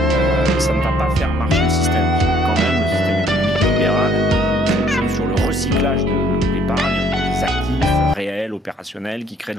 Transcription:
Already playing: analog synth bass D2, reed electric piano D3 F3 D4 C5 E5, clean electric guitar D3 C4 E4, horn section F3 E4 A4, lead electric guitar C5
0.10 analog synth bass C2, clean electric guitar E4, closed hi-hat
0.46 clean electric guitar F3, snare, closed hi-hat
0.82 clean electric guitar C4
1.16 analog synth bass D2, clean electric guitar F3, kick, closed hi-hat
1.49 analog synth bass E2, horn section D3 B3 F#4, reed electric piano E3 D4 F#4, clean electric guitar E3, lead electric guitar F#5, kick, closed hi-hat
1.53 reed electric piano E4 D5
1.61 reed electric piano E5
1.86 clean electric guitar D4
2.20 analog synth bass E2, clean electric guitar F#4, kick, closed hi-hat
2.56 clean electric guitar G3, lead electric guitar E5, snare, closed hi-hat
2.92 analog synth bass F#2, clean electric guitar D4
3.26 analog synth bass F#1, clean electric guitar G3, lead electric guitar D5, closed hi-hat
3.56 lead electric guitar D5
3.60 analog synth bass G#1, horn section D#3 B3 F#4, reed electric piano G#3 D#4 F#4 A#4, clean electric guitar G#3, lead electric guitar D#5, kick, closed hi-hat
3.66 reed electric piano B3
3.97 clean electric guitar F#4
4.31 analog synth bass F#1, clean electric guitar A#4, kick, closed hi-hat
4.66 clean electric guitar B3, snare, closed hi-hat
5.02 clean electric guitar F#4
5.37 analog synth bass F1, clean electric guitar B3, kick, closed hi-hat
5.70 analog synth bass F#1, reed electric piano F#3 C#4 G#4, clean electric guitar F#3 G#4, kick, closed hi-hat
5.74 reed electric piano A3 E5
6.07 clean electric guitar E4
6.42 clean electric guitar A3, kick, closed hi-hat
6.77 clean electric guitar G#4, lead electric guitar E5, finger snap, closed hi-hat
7.12 clean electric guitar A3, lead electric guitar F#5
7.47 analog synth bass B1, clean electric guitar G#4, lead electric guitar F#5, closed hi-hat
7.81 analog synth bass D2, reed electric piano D3 F3 D4 C5, clean electric guitar D3 E4, lead electric guitar G5, kick, closed hi-hat
7.86 reed electric piano D5

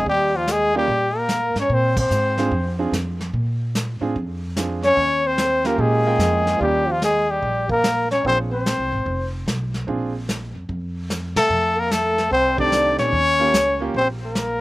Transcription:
0.06 upright bass D#2, trombone G3, trumpet G4, brush sweep, kick
0.36 trombone F3, trumpet F4
0.47 trombone G#3, snare, hi-hat pedal
0.52 trumpet G#4
0.75 trombone G3, grand piano A#3 C#4 F4 G4, trumpet G4
0.87 upright bass A#2, brush sweep, kick
1.17 trombone A#3, trumpet A#4
1.29 snare, hi-hat pedal
1.55 upright bass G#2, snare
1.60 trombone C#4, trumpet C#5
1.69 upright bass A#2, trombone C4, brush sweep, kick
1.74 trumpet C5
1.97 trombone C4, trumpet C5, kick, ride
2.11 upright bass G#2, hi-hat pedal
2.38 grand piano C4 D4 F4 G#4, snare
2.51 upright bass F2, brush sweep, kick
2.79 grand piano C4 D4 F4 G#4
2.92 upright bass F2, snare, hi-hat pedal
3.21 snare
3.33 upright bass A#2, brush sweep, kick
3.75 snare, hi-hat pedal
4.01 upright bass A2, grand piano C4 D4 F4 G#4
4.16 upright bass F2, brush sweep, kick
4.56 grand piano C4 D4 F4 G#4, snare, hi-hat pedal
4.83 trombone C#4, trumpet C#5, snare
4.97 upright bass D#2, brush sweep, kick
5.26 trombone C4, trumpet C5
5.38 snare, hi-hat pedal
5.65 grand piano A#3 C#4 F4 G4, trombone A#3, trumpet A#4, snare
5.78 upright bass A#2, trombone G#3, trumpet G#4, brush sweep, kick
6.06 grand piano A#3 C#4 F4 G5
6.18 upright bass F2, snare, hi-hat pedal
6.47 snare
6.57 upright bass D#2, trombone F3 G3, trumpet F4, kick
6.61 grand piano A#3 C#4 F4 G4, trumpet G4, brush sweep
6.88 trombone F3, trumpet F4
7.02 trombone G#3, trumpet G#4, snare, hi-hat pedal
7.30 trombone G3, trumpet G4
7.42 upright bass A#1, brush sweep, kick
7.69 trombone A#3, trumpet A#4, kick
7.84 snare, hi-hat pedal
8.11 trombone C#4, trumpet C#5, snare
8.24 upright bass A#1, grand piano C4 D4 F4 G#4, trombone C4, trumpet C5, brush sweep, kick
8.51 trombone C4, trumpet C5
8.66 snare, hi-hat pedal
8.79 upright bass C2
8.92 upright bass G#1
9.06 upright bass F1, brush sweep, kick
9.46 upright bass B1, snare, hi-hat pedal
9.74 snare
9.87 upright bass A#1, grand piano C4 D4 F4 G#4, brush sweep, kick
10.29 snare, hi-hat pedal
10.55 upright bass F2
10.69 upright bass F2, brush sweep, kick
11.10 snare, hi-hat pedal
11.36 upright bass C3, trombone A3, trumpet A4, snare, ride
11.49 upright bass F2, brush sweep
11.77 trombone A#3, trumpet A#4
11.91 trombone A3, trumpet A4, snare, hi-hat pedal
12.18 snare
12.31 upright bass C2, trombone C4, trumpet C5, brush sweep, kick
12.57 grand piano D#3 A3 C4 G4, trombone D4, trumpet D5, kick
12.72 snare, hi-hat pedal
12.99 upright bass A#2, trombone C#4, trumpet C#5, snare
13.12 upright bass D#2, brush sweep, kick
13.39 grand piano A#3 C#4 F4 G4
13.53 upright bass C#2, snare, hi-hat pedal
13.80 grand piano A#3 C#4 F4 G4
13.94 upright bass A#1, trombone C4, trumpet C5, brush sweep, kick
14.25 trombone A#3, trumpet A#4
14.35 snare, hi-hat pedal

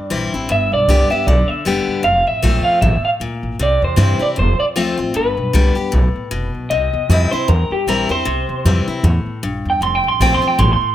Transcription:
Already playing: steel-string acoustic guitar G2, clean electric guitar D5
0.10 upright bass A#1, steel-string acoustic guitar E3 G3 C4 E4
0.34 upright bass A1, steel-string acoustic guitar C4 E4
0.49 upright bass G1, steel-string acoustic guitar G2, clean electric guitar E5
0.72 upright bass B1, clean electric guitar D5
0.88 upright bass C2, steel-string acoustic guitar D3 G3 B3 G4
1.10 steel-string acoustic guitar B3 G4, clean electric guitar E5
1.26 upright bass B1, steel-string acoustic guitar D3, clean electric guitar D5
1.48 clean electric guitar E5, muted upright bass stroke
1.65 upright bass F1, steel-string acoustic guitar D3 G3 B3 G4
1.88 upright bass G1
2.03 upright bass F1, steel-string acoustic guitar F2, clean electric guitar F5
2.27 upright bass A1, clean electric guitar E5
2.42 upright bass A#1, steel-string acoustic guitar F3 A3 C4 F4
2.64 clean electric guitar F5, muted upright bass stroke
2.81 upright bass A1, steel-string acoustic guitar A2, clean electric guitar E5
3.04 clean electric guitar F5, muted upright bass stroke
3.20 upright bass D2, steel-string acoustic guitar A#2
3.43 upright bass A1
3.59 upright bass C2, steel-string acoustic guitar C3, clean electric guitar D5
3.82 upright bass E2, clean electric guitar C5
3.96 upright bass G2, steel-string acoustic guitar E3 G3 C4 E4
4.19 steel-string acoustic guitar C4 E4, clean electric guitar D5, muted upright bass stroke
4.36 upright bass F1, steel-string acoustic guitar F2, clean electric guitar C5
4.60 clean electric guitar D5, muted upright bass stroke
4.76 upright bass D2, steel-string acoustic guitar F3 A3 C4 F4, clean electric guitar E5
4.97 upright bass A1, steel-string acoustic guitar C4 F4
5.14 upright bass G1, steel-string acoustic guitar G2, clean electric guitar B4
5.37 upright bass B1
5.53 upright bass C2, steel-string acoustic guitar D3 G3 B3 G4
5.75 steel-string acoustic guitar B3 G4, muted upright bass stroke
5.92 upright bass B1, steel-string acoustic guitar A2
6.16 muted upright bass stroke
6.31 upright bass F1, steel-string acoustic guitar B2
6.54 upright bass B1
6.70 upright bass C2, steel-string acoustic guitar C3, clean electric guitar D#5
6.93 upright bass E2
7.09 upright bass F2, steel-string acoustic guitar E3 G3 C4 E4
7.31 steel-string acoustic guitar C4 E4, clean electric guitar C5, muted upright bass stroke
7.48 upright bass E2, steel-string acoustic guitar G2, clean electric guitar A#4
7.71 clean electric guitar G4, muted upright bass stroke
7.87 upright bass A#1, steel-string acoustic guitar E3 G3 C4 E4, clean electric guitar A#4
8.09 upright bass E2, steel-string acoustic guitar C4 E4, clean electric guitar C5
8.25 upright bass C2, steel-string acoustic guitar C3
8.49 upright bass E2
8.65 upright bass F2, steel-string acoustic guitar E3 G3 C4 E4
8.88 steel-string acoustic guitar C4 E4, muted upright bass stroke
9.03 upright bass E2, steel-string acoustic guitar A2
9.26 muted upright bass stroke
9.43 upright bass A#1, steel-string acoustic guitar G2
9.65 upright bass E2
9.70 clean electric guitar G5
9.81 upright bass F1, steel-string acoustic guitar F2, clean electric guitar C6
9.95 clean electric guitar G5
10.04 upright bass A1
10.08 clean electric guitar C6
10.20 upright bass A#1, steel-string acoustic guitar F3 A3 C4 F4, clean electric guitar G5
10.35 clean electric guitar C6
10.42 steel-string acoustic guitar C4 F4, muted upright bass stroke
10.48 clean electric guitar G5
10.59 upright bass A1, steel-string acoustic guitar A2, clean electric guitar C6
10.73 clean electric guitar C6
10.81 muted upright bass stroke

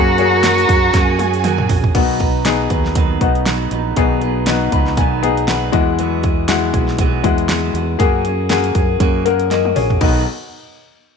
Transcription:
Already playing: fingered electric bass F#2, steel-string acoustic guitar F#3 A#3 C#4 F#4 G#4, upright piano A#3 C#4 F#4 G#4, cello F#4, violin section A#4 A#5
0.18 upright piano A#3 C#4 F#4 G#4, steel-string acoustic guitar C#4 F#4 G#4, open hi-hat
0.43 steel-string acoustic guitar F#3 A#3 C#4 F#4 G#4, snare, open hi-hat
0.58 open hi-hat
0.68 fingered electric bass F#2, steel-string acoustic guitar C#4 G#4, kick, open hi-hat
0.94 fingered electric bass F#2, steel-string acoustic guitar A#3 C#4 F#4 G#4, violin section G#4 G#5, kick, snare, open hi-hat
1.18 steel-string acoustic guitar C#4 F#4 G#4, open hi-hat, high tom
1.34 open hi-hat
1.44 steel-string acoustic guitar F#3 A#3 C#4 F#4 G#4, open hi-hat, mid tom
1.58 mid tom
1.69 fingered electric bass A#1, steel-string acoustic guitar C#4 F#4 G#4, floor tom, open hi-hat
1.84 floor tom
1.94 fingered electric bass B1, steel-string acoustic guitar B2 D#3 F#3 B3 D#4 B4, upright piano B2 B3 D#4 F#4, kick, closed hi-hat, crash
2.19 steel-string acoustic guitar F#3 B3 D#4 B4, kick, closed hi-hat
2.44 steel-string acoustic guitar F#3 B3 D#4 B4, upright piano B3 D#4 G#4, snare, closed hi-hat
2.70 fingered electric bass D#2, steel-string acoustic guitar F#3 B3 D#4 B4, kick, closed hi-hat
2.85 snare
2.95 steel-string acoustic guitar B2 D#3 F#3 B3 D#4 B4, kick, closed hi-hat
3.20 fingered electric bass B1, steel-string acoustic guitar F#3 B3 D#4 B4, upright piano B3 D#4 F#4, kick, closed hi-hat
3.35 closed hi-hat
3.46 steel-string acoustic guitar F#3 B3 D#4 B4, snare, closed hi-hat
3.71 fingered electric bass A#1, steel-string acoustic guitar F#3 B3 D#4 B4, closed hi-hat
3.96 fingered electric bass B1, steel-string acoustic guitar B2 D#3 F#3 B3 D#4 B4, upright piano B2 B3 D#4 G#4, kick, closed hi-hat
4.21 steel-string acoustic guitar F#3 B3 D#4 B4, closed hi-hat
4.46 steel-string acoustic guitar F#3 B3 D#4 B4, upright piano B3 D#4 F#4, snare, closed hi-hat
4.72 fingered electric bass C#2, steel-string acoustic guitar F#3 B3 D#4 B4, upright piano B5, kick, closed hi-hat
4.86 snare
4.97 fingered electric bass B1, steel-string acoustic guitar B2 D#3 F#3 B3 D#4 B4, upright piano G#5, kick, closed hi-hat
5.23 steel-string acoustic guitar F#3 B3 D#4 B4, upright piano B3 D#4 G#4, closed hi-hat
5.37 closed hi-hat
5.47 steel-string acoustic guitar F#3 B3 D#4 B4, upright piano F#5, snare, closed hi-hat
5.72 fingered electric bass E2, upright piano E3 G#3 E4 F#4 D#5, steel-string acoustic guitar B3 F#4 G#4, kick, closed hi-hat
5.99 steel-string acoustic guitar E3 F#3 B3 F#4 G#4, closed hi-hat
6.23 steel-string acoustic guitar B3 F#4 G#4, kick, closed hi-hat
6.48 steel-string acoustic guitar F#3 B3 F#4 G#4, upright piano G#3 E4 F#4, snare, closed hi-hat
6.74 fingered electric bass B1, steel-string acoustic guitar B3 F#4 G#4, kick, closed hi-hat
6.88 snare
6.98 steel-string acoustic guitar E3 F#3 B3 F#4 G#4, kick, closed hi-hat
7.23 fingered electric bass E2, upright piano G#3 E4 F#4, steel-string acoustic guitar B3 F#4 G#4, kick, closed hi-hat
7.38 closed hi-hat
7.49 steel-string acoustic guitar F#3 B3 F#4 G#4, snare, closed hi-hat
7.74 fingered electric bass E2, steel-string acoustic guitar B3 F#4 G#4, closed hi-hat
7.98 fingered electric bass F#2, steel-string acoustic guitar F#3 A#3 C#4 F#4 G#4, upright piano A#3 F#4 G#4, kick, closed hi-hat
8.25 steel-string acoustic guitar C#4 F#4 G#4, closed hi-hat
8.50 upright piano A#3 F#4 G#4, steel-string acoustic guitar A#3 C#4 F#4 G#4, snare, closed hi-hat
8.64 closed hi-hat
8.75 fingered electric bass F#2, steel-string acoustic guitar C#4 F#4 G#4, kick, closed hi-hat
9.00 fingered electric bass F#2, steel-string acoustic guitar F#3 A#3 C#4 F#4 G#4, kick, closed hi-hat
9.25 upright piano A#3 F#4 A#4, steel-string acoustic guitar C#4 F#4 G#4, closed hi-hat
9.39 closed hi-hat
9.50 steel-string acoustic guitar A#3 C#4 F#4 G#4, upright piano A#4 D#5, snare, closed hi-hat
9.65 high tom
9.76 fingered electric bass A#1, steel-string acoustic guitar C#4 F#4 G#4, upright piano G#4 C#5, mid tom, open hi-hat
9.90 floor tom
10.01 upright piano B1 B3 D#4 F#4, fingered electric bass B1, steel-string acoustic guitar B2 D#3 F#3 B3 D#4 B4, kick, crash

